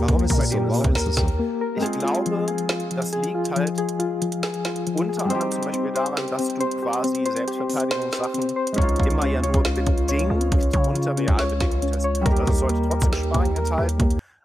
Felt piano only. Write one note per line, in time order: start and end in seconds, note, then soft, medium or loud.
1.77 5.23 G#3 medium
1.77 5.25 C4 medium
1.83 5.27 F4 medium
1.83 5.28 G#4 medium
5.25 8.71 G3 medium
5.25 8.73 C4 medium
5.31 8.75 D#4 medium
5.31 8.76 G4 medium
8.73 12.19 G#3 medium
8.73 12.21 C#4 medium
8.79 12.22 D#4 medium
8.79 12.24 F4 medium
12.21 14.19 G3 medium
12.21 14.19 A#3 medium
12.28 14.19 D#4 medium
12.28 14.19 G4 medium